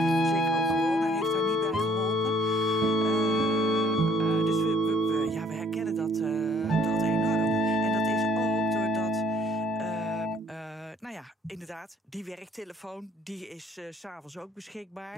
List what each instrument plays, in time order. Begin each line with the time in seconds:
Already playing: steel-string acoustic guitar C#3 E3 B3 E4, flute E4, tin whistle G#5
0.70 steel-string acoustic guitar E4
1.21 flute A4, tin whistle C#6
1.72 steel-string acoustic guitar A2, flute A4, tin whistle C#6
2.82 steel-string acoustic guitar A3 C#4 E4
3.39 steel-string acoustic guitar C#4
3.98 steel-string acoustic guitar E3
5.27 steel-string acoustic guitar E4
6.63 steel-string acoustic guitar A2
6.69 steel-string acoustic guitar E3, flute E5, tin whistle A5
6.74 steel-string acoustic guitar A3 C#4
6.82 steel-string acoustic guitar E4